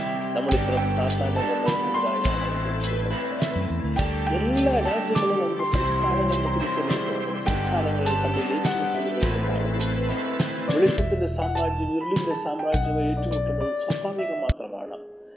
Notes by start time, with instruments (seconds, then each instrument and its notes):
Already playing: clean electric guitar C3 G3 C4 E4 G4, twelve-string acoustic guitar G3 C4 E4 G4, tonewheel organ E4 G4 C5, grand piano E5
0.49 fingered electric bass G1, twelve-string acoustic guitar G3 B3 D4, tonewheel organ G4 A4 B4, grand piano G5, kick, closed hi-hat
0.53 twelve-string acoustic guitar A4
0.77 grand piano G5
1.07 twelve-string acoustic guitar G3 B3 D4 A4, closed hi-hat
1.36 twelve-string acoustic guitar B3 A4, grand piano A5
1.41 clean electric guitar G3, twelve-string acoustic guitar D4
1.65 twelve-string acoustic guitar G3 B3 D4 A4, grand piano B5, snare, closed hi-hat
1.94 grand piano C6
2.24 fingered electric bass A1, twelve-string acoustic guitar A2 A3 C4 E4, tonewheel organ C4 A4, clean electric guitar B4, kick, closed hi-hat
2.80 twelve-string acoustic guitar A3 C4 E4 B4, closed hi-hat
3.10 clean electric guitar A2 A3 C4 E4 B4
3.31 grand piano D5
3.38 twelve-string acoustic guitar A3 C4 E4 B4, grand piano E5, snare, closed hi-hat
3.56 fingered electric bass F#2
3.70 fingered electric bass E2
3.84 fingered electric bass D2
3.96 fingered electric bass D2, twelve-string acoustic guitar D3 G3 G4 A4, tonewheel organ D4 G4 A4, upright piano G4 A4 D5, grand piano G5, kick, closed hi-hat
4.27 grand piano G5
4.55 twelve-string acoustic guitar D3 G3 G4 A4, upright piano G4 A4 D5, closed hi-hat
4.85 clean electric guitar G3 G4 A4, grand piano A5
4.89 clean electric guitar D3
5.14 twelve-string acoustic guitar D3 G3 G4 A4, upright piano G4 A4 D5, grand piano D6, snare, closed hi-hat
5.59 grand piano C6
5.72 fingered electric bass C2, twelve-string acoustic guitar C3 E3 G3 C4 E4 C5, upright piano E4 G4 C5, tonewheel organ E4 G4 C5, kick, closed hi-hat
6.02 grand piano C6
6.29 twelve-string acoustic guitar G3 C4 E4 C5, upright piano E4 G4 C5, closed hi-hat
6.59 twelve-string acoustic guitar G3 C4 E4 C5
6.63 clean electric guitar C3 E3
6.87 twelve-string acoustic guitar G3 C4 E4 C5, upright piano E4 G4 D5, snare, closed hi-hat
7.46 fingered electric bass G1, twelve-string acoustic guitar G3 B3 D4 A4, upright piano G4 A4 B4, tonewheel organ G4 A4 B4, grand piano G5, kick, closed hi-hat
8.05 twelve-string acoustic guitar G3 B3 D4 A4, upright piano G4 A4 B4, grand piano A5, closed hi-hat
8.34 clean electric guitar G3 B3 D4 A4
8.51 grand piano A5
8.63 twelve-string acoustic guitar G3 B3 D4 A4, upright piano G4 A4 D5, grand piano F#5, snare, closed hi-hat
8.91 twelve-string acoustic guitar B3 D4 A4, grand piano E5
9.20 fingered electric bass A1, twelve-string acoustic guitar A2 A3 C4 E4 B4, upright piano C4 A4 B4, tonewheel organ C4 A4 B4, kick, closed hi-hat
9.79 twelve-string acoustic guitar A3 C4 E4 B4, upright piano C4 A4 B4, closed hi-hat
10.09 clean electric guitar A2 A3 C4 E4 B4
10.39 twelve-string acoustic guitar A3 C4 E4 B4, upright piano C4 A4 B4, snare, closed hi-hat
10.68 grand piano D5, snare
10.89 snare
10.97 fingered electric bass E1, grand piano E5, kick, closed hi-hat
11.42 grand piano F#5
11.55 grand piano A5, closed hi-hat
12.01 grand piano B5
12.16 snare, closed hi-hat
12.30 grand piano A5
12.59 grand piano G5
12.72 fingered electric bass B1, grand piano F#5, kick, closed hi-hat
13.17 grand piano D5
13.31 grand piano D5, closed hi-hat
13.61 grand piano D5
13.90 snare, closed hi-hat
14.18 grand piano E5